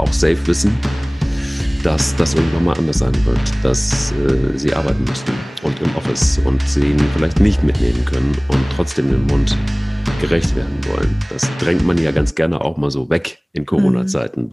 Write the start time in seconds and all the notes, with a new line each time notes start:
0.06 C#2, kick, ride
0.45 ride
0.67 snare
0.83 snare, ride
1.03 ride
1.21 C#2, kick, ride
1.60 kick, open hi-hat
1.80 ride
1.98 snare, ride
2.18 snare, ride
2.36 snare, ride
2.75 ride
2.95 G#1
3.14 kick, ride
3.36 snare
3.52 ride
3.91 snare, ride
4.29 C#2, kick, ride
4.68 ride
4.88 G#1, ride
5.07 snare, ride
5.26 snare, ride
5.67 snare
5.85 snare
6.05 snare
6.22 C#2, kick, ride
6.60 ride
6.82 snare
6.98 snare, ride
7.19 ride
7.36 C#2, kick, ride
7.75 kick, open hi-hat
7.95 ride
8.13 ride
8.34 ride
8.52 snare, ride
8.91 ride
9.10 G#1
9.29 kick, ride
9.51 snare
9.68 ride
10.06 snare, ride
10.44 C#2, kick, ride
10.83 ride
11.03 G#1, ride
11.21 ride
11.43 snare
11.59 ride
11.79 C#2, ride
11.97 ride
12.18 kick